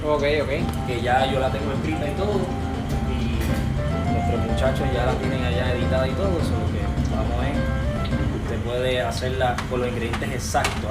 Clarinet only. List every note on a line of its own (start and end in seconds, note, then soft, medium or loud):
3.49 3.62 C5 medium
3.77 3.90 D5 medium
3.90 4.05 E5 medium
4.05 4.36 F5 medium
4.35 4.47 E5 medium
4.48 4.66 D5 medium
4.65 4.93 C5 medium
4.94 5.07 C5 medium
5.07 5.14 A4 medium
5.23 5.36 C5 medium
5.52 5.64 D5 medium
5.65 6.19 C5 medium
7.55 7.86 C5 medium
7.85 7.97 D5 medium
7.98 8.04 E5 medium
8.12 8.25 C5 medium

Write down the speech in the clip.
Ok, ok. Que ya yo la tengo escrita y todo. Y nuestros muchachos ya la tienen allá editada y todo. Solo que vamos a ver Usted puede hacerla con los ingredientes exactos.